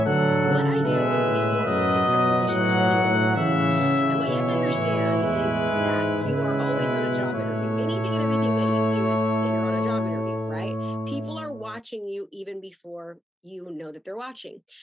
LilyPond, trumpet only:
\new Staff \with { instrumentName = "Trumpet" } { \time 4/4 \key a \major \tempo 4 = 62 fis''8 r8 e''4 dis''4 fis''4 | e''4 cis''4 b'4 b'4 | cis''1 | }